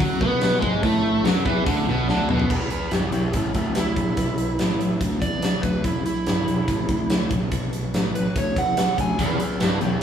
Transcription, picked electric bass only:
0.01 0.20 F#2 medium
0.21 0.60 B2 medium
0.63 0.82 G#2 medium
0.83 1.22 A2 medium
1.24 1.44 F#2 medium
1.46 1.65 E2 medium
1.66 1.86 D2 medium
1.87 2.07 B1 medium
2.09 2.28 D2 medium
2.30 2.49 B1 medium
2.50 2.70 E1 medium
2.71 muted picked electric bass stroke soft
2.91 3.11 G1 medium
3.12 3.32 E1 medium
3.35 3.54 A1 medium
3.55 3.94 D2 medium
3.97 4.16 A#1 medium
4.17 4.56 B1 medium
4.59 4.98 A1 medium
5.00 5.20 D2 medium
5.22 5.41 E2 medium
5.44 muted picked electric bass stroke soft
5.63 5.83 D2 medium
5.84 6.04 E1 medium
6.06 muted picked electric bass stroke soft
6.28 6.47 G1 medium
6.48 6.67 E1 medium
6.68 6.88 A1 medium
6.89 7.28 D2 medium
7.31 7.50 A#1 medium
7.52 7.91 B1 medium
7.94 8.33 A1 medium
8.36 8.55 D2 medium
8.56 8.76 E2 medium
8.78 muted picked electric bass stroke soft
8.98 9.18 D2 medium
9.19 9.39 E1 medium
9.42 muted picked electric bass stroke soft
9.62 9.81 G1 medium
9.84 10.01 E1 medium

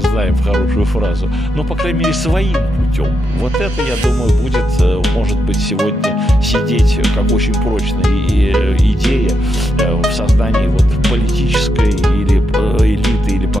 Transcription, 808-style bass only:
0.04 0.28 G#1 loud
0.29 0.77 B1 loud
0.79 2.25 G#1 loud
2.29 2.77 G#1 loud
2.79 4.00 G#1 loud
4.04 4.28 G#1 loud
4.29 4.77 G#1 loud
4.79 5.63 G#1 loud
6.29 6.53 G#1 loud
6.79 8.00 G#1 loud
8.04 8.28 G#1 loud
8.29 8.77 B1 loud
8.79 10.25 G#1 loud
10.29 10.77 G#1 loud
10.79 11.75 G#1 loud
11.79 12.03 G#1 loud
12.04 12.28 G#1 loud
12.29 12.77 G#1 loud
12.79 13.58 G#1 loud

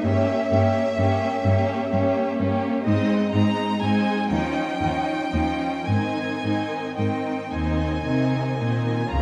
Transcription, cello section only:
0.04 0.12 G2 soft
0.51 0.59 G2 soft
0.98 1.06 G2 soft
1.44 1.52 G2 soft
1.92 2.00 G2 soft
2.39 2.47 G2 soft
2.86 2.94 G#2 soft
3.34 3.42 G#2 soft
3.82 3.90 G#2 soft
4.31 4.39 D#2 soft
4.82 4.90 D#2 soft
5.34 5.42 D#2 soft
5.88 5.96 G#2 soft
6.44 6.52 G#2 soft
6.98 7.06 G#2 soft
7.51 8.01 D#2 soft
8.05 8.60 C3 soft
8.60 9.11 A#2 soft
9.12 9.22 C#3 soft

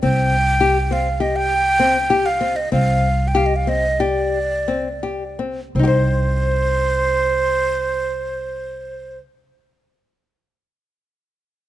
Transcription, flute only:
0.03 0.94 G5 medium
0.93 1.23 F5 medium
1.21 1.38 D#5 medium
1.36 2.27 G5 loud
2.26 2.58 F5 medium
2.56 2.72 D#5 medium
2.73 3.29 F5 medium
3.28 3.38 G5 medium
3.37 3.48 F5 medium
3.46 3.58 D#5 medium
3.56 3.70 F5 medium
3.69 4.02 D#5 medium
4.00 5.39 D5 medium
5.76 9.19 C5 medium

